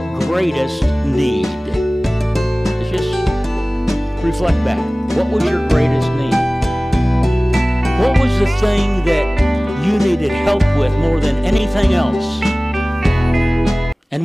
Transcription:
Already playing: upright bass E2, twelve-string acoustic guitar C4 E4 A4, steel-string acoustic guitar C5
0.20 twelve-string acoustic guitar E3 C4 E4 A4, snare
0.51 twelve-string acoustic guitar C4 E4 A4
0.82 upright bass D2, twelve-string acoustic guitar D3 D4 F#4 A4, kick
1.13 twelve-string acoustic guitar D4 F#4 A4
1.43 twelve-string acoustic guitar D3 D4 F#4 A4, snare
1.74 twelve-string acoustic guitar D4 F#4 A4, kick
2.04 upright bass A1, twelve-string acoustic guitar D3 D4 F#4 A4, steel-string acoustic guitar E5, kick
2.21 steel-string acoustic guitar D5
2.35 twelve-string acoustic guitar D4 F#4 A4, steel-string acoustic guitar C5
2.65 twelve-string acoustic guitar D3 D4 F#4 A4, snare
2.96 twelve-string acoustic guitar D4 F#4 A4, steel-string acoustic guitar A4
3.13 steel-string acoustic guitar G4
3.26 upright bass G1, twelve-string acoustic guitar G3 B3 D4 A4, kick
3.44 steel-string acoustic guitar E4
3.57 twelve-string acoustic guitar B3 D4 A4
3.87 twelve-string acoustic guitar G3 B3 D4 A4, steel-string acoustic guitar D4, snare
4.17 twelve-string acoustic guitar B3 D4 A4
4.47 upright bass D2, twelve-string acoustic guitar G3 B3 D4 A4, kick
4.78 twelve-string acoustic guitar B3 D4 A4
5.08 twelve-string acoustic guitar G3 B3 D4 A4, snare
5.40 twelve-string acoustic guitar B3 D4 A4, steel-string acoustic guitar G4 E5
5.70 upright bass E1, twelve-string acoustic guitar E2 E3 G3 B3 E4, steel-string acoustic guitar G4 E5, kick
6.01 twelve-string acoustic guitar G3 B3 E4, steel-string acoustic guitar G4 E5
6.31 twelve-string acoustic guitar G3 B3 E4, steel-string acoustic guitar B4 G5, snare
6.61 twelve-string acoustic guitar G3 B3 E4, steel-string acoustic guitar B4 G5, kick
6.92 upright bass B1, twelve-string acoustic guitar E2 E3 G3 B3 E4, steel-string acoustic guitar B4 G5, kick
7.23 twelve-string acoustic guitar G3 B3 E4 F#4, steel-string acoustic guitar E5 A5
7.53 twelve-string acoustic guitar G3 B3 E4 F#4, steel-string acoustic guitar E5 A5, snare
7.83 twelve-string acoustic guitar G3 B3 E4, pedal steel guitar F#4, steel-string acoustic guitar G5
8.16 upright bass G1, twelve-string acoustic guitar G2 D3 G3 B3 D4 G4, kick
8.46 twelve-string acoustic guitar G3 B3 D4, pedal steel guitar F#4
8.77 twelve-string acoustic guitar G3 B3 D4, snare
9.07 twelve-string acoustic guitar G3 B3 D4 G4, pedal steel guitar E4
9.38 upright bass D2, twelve-string acoustic guitar G2 D3 G3 B3 D4 G4, kick
9.68 twelve-string acoustic guitar G3 B3 D4 G4
9.99 twelve-string acoustic guitar G3 B3 D4 G4, snare
10.29 twelve-string acoustic guitar G3 B3 D4 G4
10.60 upright bass G1, twelve-string acoustic guitar G2 D3 G3 B3 D4 G4, kick
10.91 twelve-string acoustic guitar G3 B3 D4 G4
11.21 twelve-string acoustic guitar G3 B3 D4 G4, snare
11.52 twelve-string acoustic guitar G3 B3 D4 G4, kick
11.83 upright bass D2, twelve-string acoustic guitar G2 D3 G3 B3 D4 G4, kick
12.13 twelve-string acoustic guitar G3 B3 D4 G4
12.42 twelve-string acoustic guitar G3 B3 D4 G4, pedal steel guitar A4, snare
12.75 twelve-string acoustic guitar G3 B3 D4 G4
13.03 upright bass E1, twelve-string acoustic guitar E2 B2 E3 G#3 B3, pedal steel guitar F#4, clean electric guitar G#4, tonewheel organ G#4, kick
13.07 twelve-string acoustic guitar E4, tonewheel organ E5 B5
13.34 twelve-string acoustic guitar E3 G#3 B3 E4, pedal steel guitar G#4
13.65 twelve-string acoustic guitar E3 G#3 B3 E4, clean electric guitar G#4, snare

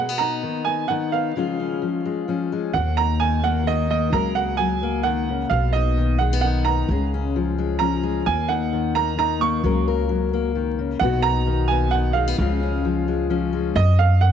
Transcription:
Already playing: steel-string acoustic guitar B2, upright piano F#5
0.09 steel-string acoustic guitar B3
0.18 steel-string acoustic guitar D#4, upright piano A#5
0.43 steel-string acoustic guitar D#3
0.65 steel-string acoustic guitar B3, upright piano G#5
0.88 steel-string acoustic guitar D#3 D#4, upright piano F#5
1.12 steel-string acoustic guitar B3, upright piano F5
1.36 steel-string acoustic guitar C#3 F3 G#3 C#4 F4
1.60 steel-string acoustic guitar C#4
1.82 steel-string acoustic guitar F3
2.05 steel-string acoustic guitar G#3
2.28 steel-string acoustic guitar F3 C#4
2.52 steel-string acoustic guitar G#3
2.73 upright bass D#2, steel-string acoustic guitar D#2 A#3, upright piano F#5
2.97 steel-string acoustic guitar D#4, upright piano A#5
3.20 steel-string acoustic guitar D#3, upright piano G#5
3.44 steel-string acoustic guitar A#3, upright piano F#5
3.67 steel-string acoustic guitar D#3 D#4, upright piano D#5
3.90 steel-string acoustic guitar A#3, upright piano D#5
4.12 upright bass C#2, steel-string acoustic guitar C#3 F#3 A#3 A#4, upright piano A#5
4.35 steel-string acoustic guitar A#4, upright piano F#5
4.57 steel-string acoustic guitar F#3, upright piano G#5
4.83 steel-string acoustic guitar A#3
5.03 steel-string acoustic guitar D#3, upright piano F#5
5.29 steel-string acoustic guitar C#3
5.50 upright bass B1, steel-string acoustic guitar B2 B3, upright piano F5
5.73 steel-string acoustic guitar D#4, upright piano D#5
5.97 steel-string acoustic guitar D#3
6.18 steel-string acoustic guitar G#3, upright piano F#5
6.33 steel-string acoustic guitar B3
6.41 steel-string acoustic guitar D#3 D#4, upright piano F#5
6.65 steel-string acoustic guitar B3, upright piano A#5
6.89 upright bass C#2, steel-string acoustic guitar C#3 G#3
7.14 steel-string acoustic guitar C#4
7.36 steel-string acoustic guitar F3
7.58 steel-string acoustic guitar G#3
7.79 steel-string acoustic guitar F3 C#4, upright piano A#5
8.03 steel-string acoustic guitar G#3
8.25 steel-string acoustic guitar D#2 A#3, upright bass D#2, upright piano G#5
8.48 steel-string acoustic guitar D#4, upright piano F#5
8.73 steel-string acoustic guitar D#3
8.95 steel-string acoustic guitar A#3, upright piano A#5
9.18 steel-string acoustic guitar D#3 D#4, upright piano A#5
9.41 steel-string acoustic guitar A#3, upright piano C#6
9.63 upright bass C#2, steel-string acoustic guitar C#3 F#3 A#3 A#4
9.88 steel-string acoustic guitar A#4
10.09 steel-string acoustic guitar F#3
10.33 steel-string acoustic guitar A#3
10.55 steel-string acoustic guitar D#3
10.79 steel-string acoustic guitar C#3
10.99 upright bass B1, steel-string acoustic guitar B2 D#3 B3 D#4, upright piano F#5
11.04 steel-string acoustic guitar F#4
11.22 steel-string acoustic guitar D#4, upright piano A#5
11.47 steel-string acoustic guitar D#3
11.68 steel-string acoustic guitar B3, upright piano G#5
11.91 steel-string acoustic guitar D#3 D#4, upright piano F#5
12.13 steel-string acoustic guitar G#3, upright piano F5
12.27 steel-string acoustic guitar B3
12.38 upright bass C#2, steel-string acoustic guitar C#3 F3 G#3 C#4 F4
12.63 steel-string acoustic guitar C#4
12.85 steel-string acoustic guitar F3
13.08 steel-string acoustic guitar G#3
13.30 steel-string acoustic guitar F3 C#4
13.53 steel-string acoustic guitar G#3
13.75 upright bass F#2, upright piano D#5
13.99 upright piano F5
14.21 upright piano F#5

